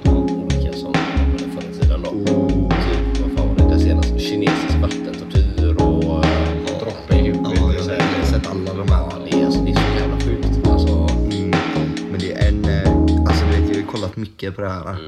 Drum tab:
HH |xxxxxxxxxxxxxxxx|xxxxxxxxxxxxxxxx|xxxxxxxxxxxxxxxx|xxxxxxxxxxxxxxxx|
TB |----------------|----------------|----------------|xx-xxx-xxx-xxx-x|
SD |----o-------o---|----o-------o---|----o-------o---|----o-------o---|
BD |o-------o-------|o-------o-o-----|o-------o-------|o-------o-o-----|